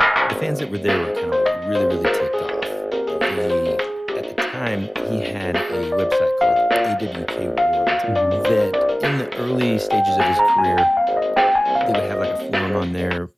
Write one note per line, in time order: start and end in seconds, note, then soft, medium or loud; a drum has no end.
0.01 clap loud
0.16 0.27 C2 medium
0.16 clap medium
0.29 0.66 G#1 loud
0.29 1.74 G3 medium
0.29 1.74 A#3 medium
0.29 1.74 C4 medium
0.29 kick loud
0.29 closed hi-hat loud
0.59 closed hi-hat medium
0.74 0.85 D#2 medium
0.74 closed hi-hat soft
0.88 0.94 G#2 soft
0.88 1.18 G#4 medium
0.88 snare loud
1.03 1.15 G#2 medium
1.03 closed hi-hat soft
1.17 1.33 A#4 medium
1.17 closed hi-hat medium
1.32 1.44 G#1 medium
1.32 1.46 C5 loud
1.32 closed hi-hat medium
1.46 1.76 D#5 loud
1.46 kick loud
1.46 closed hi-hat loud
1.62 closed hi-hat soft
1.75 1.99 G#1 medium
1.75 2.01 G3 soft
1.75 2.01 A#3 soft
1.75 2.02 C4 medium
1.75 1.90 C5 medium
1.75 closed hi-hat medium
1.90 2.05 G#4 medium
1.90 closed hi-hat medium
2.05 2.17 G#2 loud
2.05 2.19 A#4 loud
2.05 snare loud
2.20 2.34 C5 medium
2.20 closed hi-hat soft
2.33 2.46 C2 medium
2.33 2.88 G#4 medium
2.33 open hi-hat medium
2.49 2.60 G1 medium
2.49 kick medium
2.49 closed hi-hat soft
2.62 2.99 G#1 loud
2.62 kick loud
2.62 closed hi-hat loud
2.91 3.75 A#3 medium
2.91 3.76 C4 medium
2.91 3.75 G4 medium
2.91 3.08 A#4 medium
2.91 closed hi-hat medium
3.07 3.18 D#2 medium
3.07 3.52 G#4 medium
3.07 closed hi-hat medium
3.21 3.27 G#2 soft
3.21 snare loud
3.37 3.48 G#2 loud
3.50 3.80 C5 medium
3.50 closed hi-hat medium
3.65 3.77 G#1 medium
3.65 closed hi-hat medium
3.79 4.09 G#4 medium
3.79 kick loud
3.79 closed hi-hat loud
4.08 4.32 A#1 medium
4.08 4.16 G4 medium
4.08 kick medium
4.08 closed hi-hat medium
4.23 4.78 D#4 medium
4.23 closed hi-hat medium
4.38 snare loud
4.53 4.64 C2 medium
4.53 closed hi-hat soft
4.66 4.79 G1 medium
4.66 kick loud
4.66 open hi-hat medium
4.82 4.93 G#1 medium
4.82 closed hi-hat soft
4.95 5.32 A#1 loud
4.95 5.35 G3 medium
4.95 5.35 G#3 medium
4.95 5.35 C4 medium
4.95 5.35 D4 medium
4.95 kick loud
4.95 closed hi-hat loud
5.25 closed hi-hat medium
5.40 5.51 F2 medium
5.40 closed hi-hat medium
5.53 5.60 A#2 soft
5.53 5.74 G#4 medium
5.53 snare loud
5.69 5.80 A#2 medium
5.69 5.93 A#4 medium
5.83 closed hi-hat medium
5.92 6.12 D5 medium
5.98 6.10 A#1 medium
5.98 closed hi-hat medium
6.12 6.42 C5 loud
6.12 kick loud
6.12 closed hi-hat loud
6.41 6.65 A#1 medium
6.41 6.95 F5 loud
6.41 closed hi-hat medium
6.56 closed hi-hat medium
6.70 6.83 A#2 loud
6.70 snare loud
6.86 closed hi-hat soft
6.99 7.12 C2 medium
6.99 open hi-hat medium
7.15 7.26 G#1 medium
7.15 kick medium
7.15 closed hi-hat soft
7.28 7.65 A#1 loud
7.28 kick loud
7.28 closed hi-hat loud
7.58 8.18 F5 loud
7.58 kick loud
7.58 closed hi-hat medium
7.73 7.84 F2 medium
7.73 closed hi-hat medium
7.87 7.93 A#2 soft
7.87 snare loud
8.01 8.14 A#2 medium
8.01 closed hi-hat soft
8.15 8.99 G3 medium
8.15 8.99 G#3 medium
8.15 8.99 C4 soft
8.15 8.99 D4 medium
8.15 8.46 D5 loud
8.15 closed hi-hat medium
8.31 8.43 A#1 loud
8.31 closed hi-hat medium
8.45 8.61 C5 loud
8.45 kick loud
8.45 closed hi-hat loud
8.60 8.74 A#4 medium
8.60 closed hi-hat soft
8.74 8.98 C2 medium
8.74 8.88 D5 medium
8.74 kick loud
8.74 closed hi-hat medium
8.89 9.03 A#4 medium
8.89 closed hi-hat medium
9.02 9.30 G#4 medium
9.02 snare loud
9.19 9.30 D2 medium
9.32 9.45 F1 medium
9.32 kick medium
9.32 open hi-hat medium
9.47 9.59 G1 medium
9.47 closed hi-hat soft
9.61 9.98 G#1 loud
9.61 kick loud
9.61 closed hi-hat loud
9.76 closed hi-hat soft
9.90 10.18 G5 medium
9.90 closed hi-hat medium
10.06 10.17 D#2 medium
10.06 closed hi-hat medium
10.19 10.26 G#2 soft
10.19 10.40 G#5 loud
10.19 snare loud
10.34 10.46 G#2 loud
10.34 closed hi-hat soft
10.39 10.59 A#5 loud
10.48 11.64 G3 medium
10.48 11.64 A#3 medium
10.48 11.65 C4 medium
10.48 closed hi-hat medium
10.58 10.79 G#5 loud
10.64 10.75 G#1 medium
10.64 closed hi-hat medium
10.78 10.96 G5 loud
10.78 kick loud
10.78 closed hi-hat loud
10.97 11.17 F5 medium
11.07 11.31 G#1 loud
11.07 closed hi-hat medium
11.17 11.37 D#5 medium
11.22 closed hi-hat medium
11.36 11.49 G#2 loud
11.36 11.56 G5 loud
11.36 snare loud
11.52 11.76 G#5 loud
11.52 closed hi-hat soft
11.65 11.78 C2 medium
11.65 11.91 G3 medium
11.65 11.92 A#3 soft
11.65 11.92 C4 medium
11.65 open hi-hat medium
11.75 11.95 F5 medium
11.81 11.92 G1 medium
11.81 kick medium
11.81 closed hi-hat soft
11.94 12.31 G#1 loud
11.94 12.12 D#5 medium
11.94 kick loud
11.94 closed hi-hat loud
12.10 12.41 D#5 medium
12.10 closed hi-hat soft
12.23 13.18 G3 medium
12.23 13.18 A#3 medium
12.23 13.18 C4 medium
12.23 closed hi-hat medium
12.39 12.51 D#2 medium
12.39 closed hi-hat medium
12.53 12.59 G#2 soft
12.53 snare loud
12.69 12.80 G#2 loud
12.82 closed hi-hat medium
12.97 13.09 G#1 medium
12.97 closed hi-hat medium
13.11 kick loud
13.11 closed hi-hat loud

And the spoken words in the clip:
the fans that were there were kind of like really really ticked off. They at the time he had a website called awk world mm-hmm. that in the early stages of his career they would have like a forum on there.